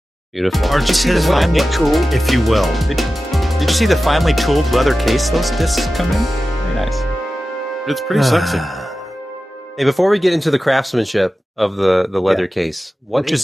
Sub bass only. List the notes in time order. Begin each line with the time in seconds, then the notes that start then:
0.54 F1
1.16 C2
1.77 D#1
1.94 C#2
2.55 G#1
2.90 G#1
3.33 D#2
3.95 A#1
4.56 C#2
4.73 A#1
5.34 F1
5.69 F1
6.04 D2
6.13 F1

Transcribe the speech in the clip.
beautiful. Did you see the finely what- tooled? if you will. Did you see the finely tooled leather case those discs come in? Very nice. It's pretty sexy. Hey, before we get into the craftsmanship of the the leather case, what Which is